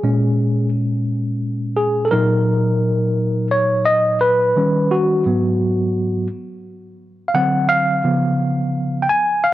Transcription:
0, 0, Header, 1, 2, 480
1, 0, Start_track
1, 0, Tempo, 697674
1, 1699, Time_signature, 4, 2, 24, 8
1, 6557, End_track
2, 0, Start_track
2, 0, Title_t, "Tine electric piano"
2, 0, Program_c, 0, 4
2, 0, Note_on_c, 0, 68, 80
2, 23, Note_on_c, 0, 46, 55
2, 25, Note_on_c, 0, 56, 50
2, 30, Note_on_c, 0, 61, 63
2, 473, Note_off_c, 0, 68, 0
2, 1215, Note_on_c, 0, 68, 77
2, 1412, Note_on_c, 0, 69, 66
2, 1424, Note_off_c, 0, 68, 0
2, 1434, Note_off_c, 0, 46, 0
2, 1434, Note_off_c, 0, 56, 0
2, 1437, Note_off_c, 0, 61, 0
2, 1454, Note_on_c, 0, 70, 88
2, 1455, Note_off_c, 0, 69, 0
2, 1457, Note_on_c, 0, 54, 56
2, 1464, Note_on_c, 0, 46, 55
2, 1464, Note_on_c, 0, 63, 60
2, 2389, Note_off_c, 0, 70, 0
2, 2418, Note_on_c, 0, 73, 92
2, 2642, Note_off_c, 0, 73, 0
2, 2653, Note_on_c, 0, 75, 96
2, 2879, Note_off_c, 0, 75, 0
2, 2896, Note_on_c, 0, 71, 97
2, 3111, Note_off_c, 0, 54, 0
2, 3114, Note_off_c, 0, 46, 0
2, 3114, Note_off_c, 0, 63, 0
2, 3139, Note_on_c, 0, 51, 52
2, 3144, Note_on_c, 0, 55, 43
2, 3149, Note_on_c, 0, 61, 55
2, 3379, Note_on_c, 0, 66, 76
2, 3392, Note_off_c, 0, 71, 0
2, 3595, Note_off_c, 0, 51, 0
2, 3598, Note_off_c, 0, 55, 0
2, 3600, Note_off_c, 0, 61, 0
2, 3617, Note_on_c, 0, 44, 54
2, 3621, Note_on_c, 0, 54, 53
2, 3626, Note_on_c, 0, 59, 54
2, 4311, Note_off_c, 0, 44, 0
2, 4312, Note_off_c, 0, 66, 0
2, 4313, Note_off_c, 0, 54, 0
2, 4315, Note_off_c, 0, 59, 0
2, 5009, Note_on_c, 0, 77, 62
2, 5051, Note_on_c, 0, 50, 57
2, 5054, Note_off_c, 0, 77, 0
2, 5054, Note_on_c, 0, 78, 97
2, 5055, Note_on_c, 0, 54, 51
2, 5060, Note_on_c, 0, 60, 57
2, 5288, Note_on_c, 0, 77, 107
2, 5304, Note_off_c, 0, 78, 0
2, 5511, Note_off_c, 0, 50, 0
2, 5513, Note_off_c, 0, 54, 0
2, 5516, Note_off_c, 0, 60, 0
2, 5532, Note_on_c, 0, 49, 55
2, 5534, Note_on_c, 0, 53, 53
2, 5538, Note_on_c, 0, 59, 56
2, 6209, Note_on_c, 0, 79, 76
2, 6228, Note_off_c, 0, 49, 0
2, 6229, Note_off_c, 0, 53, 0
2, 6231, Note_off_c, 0, 59, 0
2, 6242, Note_off_c, 0, 77, 0
2, 6254, Note_off_c, 0, 79, 0
2, 6257, Note_on_c, 0, 80, 102
2, 6493, Note_on_c, 0, 77, 95
2, 6505, Note_off_c, 0, 80, 0
2, 6557, Note_off_c, 0, 77, 0
2, 6557, End_track
0, 0, End_of_file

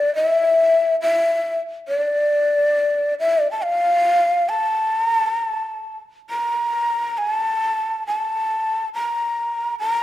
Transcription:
0, 0, Header, 1, 2, 480
1, 0, Start_track
1, 0, Tempo, 869565
1, 63, Time_signature, 4, 2, 24, 8
1, 2464, Tempo, 891530
1, 3904, Tempo, 874636
1, 5487, End_track
2, 0, Start_track
2, 0, Title_t, "Shakuhachi"
2, 0, Program_c, 0, 77
2, 0, Note_on_c, 0, 74, 93
2, 74, Note_off_c, 0, 74, 0
2, 83, Note_on_c, 0, 76, 102
2, 527, Note_off_c, 0, 76, 0
2, 562, Note_on_c, 0, 76, 102
2, 860, Note_off_c, 0, 76, 0
2, 1039, Note_on_c, 0, 74, 101
2, 1734, Note_off_c, 0, 74, 0
2, 1765, Note_on_c, 0, 76, 92
2, 1935, Note_off_c, 0, 76, 0
2, 1938, Note_on_c, 0, 81, 81
2, 2006, Note_on_c, 0, 77, 105
2, 2014, Note_off_c, 0, 81, 0
2, 2477, Note_on_c, 0, 81, 94
2, 2485, Note_off_c, 0, 77, 0
2, 2929, Note_off_c, 0, 81, 0
2, 2929, Note_on_c, 0, 82, 94
2, 2994, Note_off_c, 0, 82, 0
2, 2994, Note_on_c, 0, 81, 94
2, 3280, Note_off_c, 0, 81, 0
2, 3452, Note_on_c, 0, 82, 95
2, 3925, Note_on_c, 0, 80, 98
2, 3934, Note_off_c, 0, 82, 0
2, 4008, Note_off_c, 0, 80, 0
2, 4008, Note_on_c, 0, 81, 98
2, 4396, Note_off_c, 0, 81, 0
2, 4415, Note_on_c, 0, 81, 92
2, 4860, Note_off_c, 0, 81, 0
2, 4895, Note_on_c, 0, 82, 91
2, 5335, Note_off_c, 0, 82, 0
2, 5361, Note_on_c, 0, 81, 100
2, 5422, Note_off_c, 0, 81, 0
2, 5422, Note_on_c, 0, 82, 100
2, 5487, Note_off_c, 0, 82, 0
2, 5487, End_track
0, 0, End_of_file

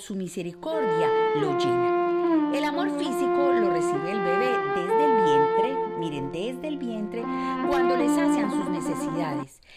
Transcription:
0, 0, Header, 1, 3, 480
1, 0, Start_track
1, 0, Tempo, 500000
1, 9054, End_track
2, 0, Start_track
2, 0, Title_t, "Horsehead fiddle"
2, 0, Program_c, 0, 110
2, 700, Note_on_c, 0, 69, 81
2, 1417, Note_on_c, 0, 65, 82
2, 1431, Note_off_c, 0, 69, 0
2, 2145, Note_on_c, 0, 62, 73
2, 2159, Note_off_c, 0, 65, 0
2, 2613, Note_off_c, 0, 62, 0
2, 2619, Note_on_c, 0, 62, 63
2, 2927, Note_on_c, 0, 65, 79
2, 2941, Note_off_c, 0, 62, 0
2, 3785, Note_on_c, 0, 67, 90
2, 3800, Note_off_c, 0, 65, 0
2, 4691, Note_on_c, 0, 69, 79
2, 4705, Note_off_c, 0, 67, 0
2, 5976, Note_off_c, 0, 69, 0
2, 6916, Note_on_c, 0, 60, 74
2, 7328, Note_on_c, 0, 65, 84
2, 7342, Note_off_c, 0, 60, 0
2, 7677, Note_on_c, 0, 62, 76
2, 7691, Note_off_c, 0, 65, 0
2, 8099, Note_on_c, 0, 60, 56
2, 8114, Note_off_c, 0, 62, 0
2, 8184, Note_on_c, 0, 62, 57
2, 8198, Note_off_c, 0, 60, 0
2, 8262, Note_on_c, 0, 60, 55
2, 8276, Note_off_c, 0, 62, 0
2, 8316, Note_on_c, 0, 62, 46
2, 8331, Note_off_c, 0, 60, 0
2, 8407, Note_on_c, 0, 60, 53
2, 8422, Note_off_c, 0, 62, 0
2, 8496, Note_on_c, 0, 62, 54
2, 8510, Note_off_c, 0, 60, 0
2, 8559, Note_on_c, 0, 60, 58
2, 8574, Note_off_c, 0, 62, 0
2, 8637, Note_on_c, 0, 62, 52
2, 8652, Note_off_c, 0, 60, 0
2, 8714, Note_on_c, 0, 60, 52
2, 8728, Note_off_c, 0, 62, 0
2, 8782, Note_on_c, 0, 62, 49
2, 8796, Note_off_c, 0, 60, 0
2, 8860, Note_on_c, 0, 60, 48
2, 8874, Note_off_c, 0, 62, 0
2, 8942, Note_on_c, 0, 62, 51
2, 8957, Note_off_c, 0, 60, 0
2, 9011, Note_on_c, 0, 60, 51
2, 9025, Note_off_c, 0, 62, 0
2, 9054, Note_off_c, 0, 60, 0
2, 9054, End_track
3, 0, Start_track
3, 0, Title_t, "Horsehead fiddle"
3, 0, Program_c, 1, 110
3, 302, Note_on_c, 1, 53, 54
3, 4762, Note_off_c, 1, 53, 0
3, 4768, Note_on_c, 1, 53, 58
3, 9054, Note_off_c, 1, 53, 0
3, 9054, End_track
0, 0, End_of_file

